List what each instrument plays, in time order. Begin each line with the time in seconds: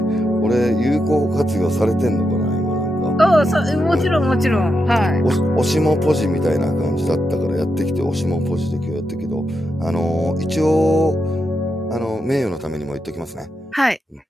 Already playing: synth drone F#2 C#3, ambient pad A3 F#4 C#5, singing bowl G#4
2.96 ambient pad B4
8.70 synth drone F#2 C#3, ambient pad A3
8.86 ambient pad F#4
9.02 ambient pad C#5